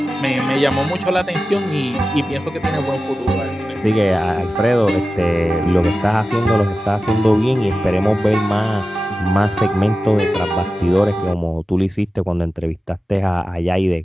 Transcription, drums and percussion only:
0, 0, Header, 1, 2, 480
1, 0, Start_track
1, 0, Tempo, 641711
1, 520, Time_signature, 4, 2, 24, 8
1, 4354, Tempo, 623053
1, 8603, End_track
2, 0, Start_track
2, 0, Title_t, "Tabla"
2, 42, Note_on_c, 9, 63, 66
2, 117, Note_off_c, 9, 63, 0
2, 280, Note_on_c, 9, 60, 60
2, 354, Note_off_c, 9, 60, 0
2, 525, Note_on_c, 9, 63, 84
2, 525, Note_on_c, 9, 64, 71
2, 600, Note_off_c, 9, 63, 0
2, 600, Note_off_c, 9, 64, 0
2, 769, Note_on_c, 9, 60, 58
2, 844, Note_off_c, 9, 60, 0
2, 889, Note_on_c, 9, 37, 47
2, 963, Note_off_c, 9, 37, 0
2, 1009, Note_on_c, 9, 60, 67
2, 1083, Note_off_c, 9, 60, 0
2, 1488, Note_on_c, 9, 60, 82
2, 1488, Note_on_c, 9, 64, 68
2, 1562, Note_off_c, 9, 60, 0
2, 1562, Note_off_c, 9, 64, 0
2, 1728, Note_on_c, 9, 64, 46
2, 1803, Note_off_c, 9, 64, 0
2, 1969, Note_on_c, 9, 60, 71
2, 1969, Note_on_c, 9, 64, 61
2, 2044, Note_off_c, 9, 60, 0
2, 2044, Note_off_c, 9, 64, 0
2, 2210, Note_on_c, 9, 62, 61
2, 2285, Note_off_c, 9, 62, 0
2, 2449, Note_on_c, 9, 63, 115
2, 2449, Note_on_c, 9, 64, 106
2, 2524, Note_off_c, 9, 63, 0
2, 2524, Note_off_c, 9, 64, 0
2, 2925, Note_on_c, 9, 60, 79
2, 3000, Note_off_c, 9, 60, 0
2, 3407, Note_on_c, 9, 60, 79
2, 3481, Note_off_c, 9, 60, 0
2, 3645, Note_on_c, 9, 60, 55
2, 3720, Note_off_c, 9, 60, 0
2, 3882, Note_on_c, 9, 63, 83
2, 3882, Note_on_c, 9, 64, 61
2, 3957, Note_off_c, 9, 63, 0
2, 3957, Note_off_c, 9, 64, 0
2, 4116, Note_on_c, 9, 60, 63
2, 4191, Note_off_c, 9, 60, 0
2, 4235, Note_on_c, 9, 37, 58
2, 4310, Note_off_c, 9, 37, 0
2, 4355, Note_on_c, 9, 63, 83
2, 4355, Note_on_c, 9, 64, 73
2, 4433, Note_off_c, 9, 63, 0
2, 4433, Note_off_c, 9, 64, 0
2, 4841, Note_on_c, 9, 63, 87
2, 4841, Note_on_c, 9, 64, 70
2, 4918, Note_off_c, 9, 63, 0
2, 4918, Note_off_c, 9, 64, 0
2, 5082, Note_on_c, 9, 60, 60
2, 5159, Note_off_c, 9, 60, 0
2, 5326, Note_on_c, 9, 63, 88
2, 5326, Note_on_c, 9, 64, 75
2, 5403, Note_off_c, 9, 63, 0
2, 5403, Note_off_c, 9, 64, 0
2, 5807, Note_on_c, 9, 60, 69
2, 5807, Note_on_c, 9, 64, 70
2, 5884, Note_off_c, 9, 60, 0
2, 5884, Note_off_c, 9, 64, 0
2, 6047, Note_on_c, 9, 64, 55
2, 6124, Note_off_c, 9, 64, 0
2, 6285, Note_on_c, 9, 63, 85
2, 6362, Note_off_c, 9, 63, 0
2, 6767, Note_on_c, 9, 60, 82
2, 6844, Note_off_c, 9, 60, 0
2, 7004, Note_on_c, 9, 60, 62
2, 7081, Note_off_c, 9, 60, 0
2, 7247, Note_on_c, 9, 60, 86
2, 7324, Note_off_c, 9, 60, 0
2, 7484, Note_on_c, 9, 60, 60
2, 7561, Note_off_c, 9, 60, 0
2, 7725, Note_on_c, 9, 63, 72
2, 7802, Note_off_c, 9, 63, 0
2, 7963, Note_on_c, 9, 60, 69
2, 8040, Note_off_c, 9, 60, 0
2, 8199, Note_on_c, 9, 63, 88
2, 8199, Note_on_c, 9, 64, 70
2, 8276, Note_off_c, 9, 63, 0
2, 8276, Note_off_c, 9, 64, 0
2, 8438, Note_on_c, 9, 60, 65
2, 8515, Note_off_c, 9, 60, 0
2, 8557, Note_on_c, 9, 37, 55
2, 8603, Note_off_c, 9, 37, 0
2, 8603, End_track
0, 0, End_of_file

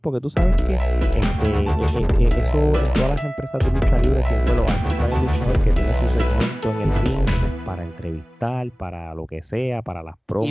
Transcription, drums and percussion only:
0, 0, Header, 1, 2, 480
1, 0, Start_track
1, 0, Key_signature, 1, "minor"
1, 0, Tempo, 431655
1, 408, Time_signature, 4, 2, 24, 8
1, 10117, End_track
2, 0, Start_track
2, 0, Title_t, "Drums"
2, 408, Note_on_c, 9, 36, 117
2, 519, Note_off_c, 9, 36, 0
2, 648, Note_on_c, 9, 42, 85
2, 759, Note_off_c, 9, 42, 0
2, 1128, Note_on_c, 9, 36, 63
2, 1128, Note_on_c, 9, 46, 66
2, 1239, Note_off_c, 9, 36, 0
2, 1239, Note_off_c, 9, 46, 0
2, 1252, Note_on_c, 9, 42, 40
2, 1363, Note_off_c, 9, 42, 0
2, 1368, Note_on_c, 9, 38, 120
2, 1479, Note_off_c, 9, 38, 0
2, 1608, Note_on_c, 9, 42, 88
2, 1719, Note_off_c, 9, 42, 0
2, 2087, Note_on_c, 9, 46, 102
2, 2199, Note_off_c, 9, 46, 0
2, 2328, Note_on_c, 9, 36, 122
2, 2439, Note_off_c, 9, 36, 0
2, 2568, Note_on_c, 9, 42, 90
2, 2679, Note_off_c, 9, 42, 0
2, 3048, Note_on_c, 9, 46, 64
2, 3159, Note_off_c, 9, 46, 0
2, 3172, Note_on_c, 9, 42, 39
2, 3283, Note_off_c, 9, 42, 0
2, 3288, Note_on_c, 9, 38, 121
2, 3399, Note_off_c, 9, 38, 0
2, 3528, Note_on_c, 9, 42, 85
2, 3639, Note_off_c, 9, 42, 0
2, 4008, Note_on_c, 9, 36, 69
2, 4008, Note_on_c, 9, 46, 100
2, 4119, Note_off_c, 9, 36, 0
2, 4119, Note_off_c, 9, 46, 0
2, 4248, Note_on_c, 9, 36, 127
2, 4359, Note_off_c, 9, 36, 0
2, 4488, Note_on_c, 9, 42, 86
2, 4599, Note_off_c, 9, 42, 0
2, 4968, Note_on_c, 9, 36, 63
2, 4968, Note_on_c, 9, 46, 60
2, 5079, Note_off_c, 9, 36, 0
2, 5079, Note_off_c, 9, 46, 0
2, 5092, Note_on_c, 9, 42, 40
2, 5203, Note_off_c, 9, 42, 0
2, 5208, Note_on_c, 9, 38, 122
2, 5319, Note_off_c, 9, 38, 0
2, 5448, Note_on_c, 9, 42, 84
2, 5559, Note_off_c, 9, 42, 0
2, 5928, Note_on_c, 9, 46, 94
2, 6039, Note_off_c, 9, 46, 0
2, 6168, Note_on_c, 9, 36, 127
2, 6279, Note_off_c, 9, 36, 0
2, 6408, Note_on_c, 9, 42, 84
2, 6519, Note_off_c, 9, 42, 0
2, 6888, Note_on_c, 9, 46, 59
2, 6999, Note_off_c, 9, 46, 0
2, 7012, Note_on_c, 9, 42, 37
2, 7123, Note_off_c, 9, 42, 0
2, 7128, Note_on_c, 9, 38, 121
2, 7239, Note_off_c, 9, 38, 0
2, 7368, Note_on_c, 9, 42, 82
2, 7479, Note_off_c, 9, 42, 0
2, 7848, Note_on_c, 9, 36, 69
2, 7848, Note_on_c, 9, 46, 95
2, 7959, Note_off_c, 9, 36, 0
2, 7959, Note_off_c, 9, 46, 0
2, 8088, Note_on_c, 9, 38, 110
2, 8088, Note_on_c, 9, 39, 89
2, 8088, Note_on_c, 9, 43, 105
2, 8199, Note_off_c, 9, 38, 0
2, 8199, Note_off_c, 9, 39, 0
2, 8199, Note_off_c, 9, 43, 0
2, 10117, End_track
0, 0, End_of_file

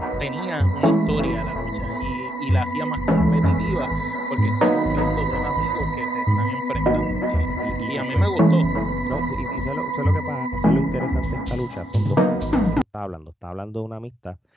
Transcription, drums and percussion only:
0, 0, Header, 1, 2, 480
1, 0, Start_track
1, 0, Tempo, 472441
1, 1805, Time_signature, 4, 2, 24, 8
1, 13021, End_track
2, 0, Start_track
2, 0, Title_t, "Drums"
2, 11411, Note_on_c, 9, 82, 37
2, 11513, Note_off_c, 9, 82, 0
2, 11647, Note_on_c, 9, 82, 91
2, 11749, Note_off_c, 9, 82, 0
2, 11773, Note_on_c, 9, 82, 53
2, 11875, Note_off_c, 9, 82, 0
2, 11891, Note_on_c, 9, 82, 40
2, 11992, Note_off_c, 9, 82, 0
2, 12124, Note_on_c, 9, 82, 93
2, 12226, Note_off_c, 9, 82, 0
2, 12247, Note_on_c, 9, 82, 51
2, 12250, Note_on_c, 9, 63, 52
2, 12349, Note_off_c, 9, 82, 0
2, 12351, Note_off_c, 9, 63, 0
2, 12362, Note_on_c, 9, 82, 40
2, 12464, Note_off_c, 9, 82, 0
2, 12610, Note_on_c, 9, 82, 99
2, 12712, Note_off_c, 9, 82, 0
2, 12728, Note_on_c, 9, 82, 54
2, 12730, Note_on_c, 9, 47, 96
2, 12829, Note_off_c, 9, 82, 0
2, 12832, Note_off_c, 9, 47, 0
2, 12845, Note_on_c, 9, 82, 37
2, 12946, Note_off_c, 9, 82, 0
2, 12971, Note_on_c, 9, 47, 96
2, 12971, Note_on_c, 9, 63, 56
2, 13021, Note_off_c, 9, 47, 0
2, 13021, Note_off_c, 9, 63, 0
2, 13021, End_track
0, 0, End_of_file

